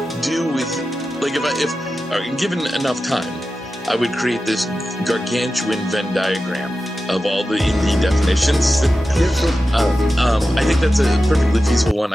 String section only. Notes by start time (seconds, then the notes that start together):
Already playing: B3 E4 C#5 G#5
2.89 F#4
3.06 D#5
7.78 E4
8.25 C#5